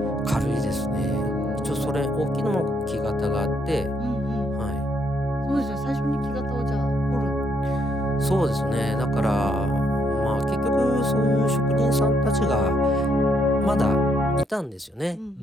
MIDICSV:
0, 0, Header, 1, 4, 480
1, 0, Start_track
1, 0, Key_signature, 7, "major"
1, 0, Tempo, 500000
1, 13856, End_track
2, 0, Start_track
2, 0, Title_t, "Singing bowl"
2, 0, Program_c, 0, 14
2, 3444, Note_on_c, 0, 65, 67
2, 13856, Note_off_c, 0, 65, 0
2, 13856, End_track
3, 0, Start_track
3, 0, Title_t, "Ambient pad"
3, 0, Program_c, 1, 92
3, 0, Note_on_c, 1, 49, 73
3, 0, Note_on_c, 1, 56, 81
3, 0, Note_on_c, 1, 60, 84
3, 0, Note_on_c, 1, 63, 79
3, 0, Note_on_c, 1, 72, 79
3, 3438, Note_off_c, 1, 60, 0
3, 3439, Note_off_c, 1, 63, 0
3, 3447, Note_off_c, 1, 72, 0
3, 3452, Note_off_c, 1, 49, 0
3, 4932, Note_on_c, 1, 61, 90
3, 5095, Note_on_c, 1, 65, 82
3, 6499, Note_on_c, 1, 73, 74
3, 13856, Note_off_c, 1, 56, 0
3, 13856, Note_off_c, 1, 61, 0
3, 13856, Note_off_c, 1, 65, 0
3, 13856, Note_off_c, 1, 73, 0
3, 13856, End_track
4, 0, Start_track
4, 0, Title_t, "Synth drone"
4, 0, Program_c, 2, 95
4, 0, Note_on_c, 2, 37, 67
4, 0, Note_on_c, 2, 49, 64
4, 3439, Note_off_c, 2, 49, 0
4, 3442, Note_off_c, 2, 37, 0
4, 3450, Note_on_c, 2, 49, 68
4, 3454, Note_on_c, 2, 37, 66
4, 13856, Note_off_c, 2, 37, 0
4, 13856, Note_off_c, 2, 49, 0
4, 13856, End_track
0, 0, End_of_file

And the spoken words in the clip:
軽いですね一応それ大きいのも木型があって、うんうん。はい、そうですね。最初に木型をじゃあ掘るんですね。そうですね。だからまあ結局そういう職人さんたちがまだいたんですよね、うんうん。